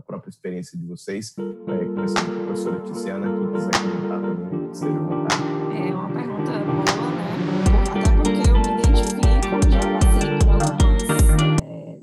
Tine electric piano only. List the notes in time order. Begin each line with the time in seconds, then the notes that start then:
1.38 G3 F4 A4 A#4
1.67 G3 F4 A4 A#4
1.96 G3 F4 A4 A#4
2.26 G3 F4 A4 A#4
2.46 G3 F4 A4 A#4
2.65 G3 F4 A4 A#4
2.94 G3 F4 A4 A#4
3.24 G3 F4 A4 A#4
3.53 G3 F4 A4 A#4
3.83 G3 F4 A4 A#4
4.02 G3 F4 A4 A#4
4.22 G3 F4 A4 A#4
4.51 D#3 D4 F4 G4
4.81 D#3 D4 F4 G4
5.10 D#3 D4 F4 G4
5.40 D#3 D4 F4 G4
5.59 D#3 D4 F4 G4
5.79 D#3 D4 F4 G4
6.08 D#3 D4 F4 G4
6.38 D#3 D4 F4 G4
6.67 D#3 D4 F4 G4
6.97 D#3 D4 F4 G4
7.36 D#3 D4 F4 G4
7.45 D#3 D4 F4 G4
7.65 G3 F4 A4 A#4
7.94 G3 F4 A4 A#4
8.24 G3 F4 A4 A#4
8.53 G3 F4 A4 A#4
8.73 G3 F4 A4 A#4
8.93 G3 F4 A4 A#4
9.22 G3 F4 A4 A#4
9.51 G3 F4 A4 A#4
9.81 G3 F4 A4 A#4
10.10 G3 F4 A4 A#4
10.30 G3 F4 A4 A#4
10.49 G3 F4 A4 A#4
10.79 D#3 D4 F4 G4
11.08 D#3 D4 F4 G4
11.38 D#3 D4 F4 G4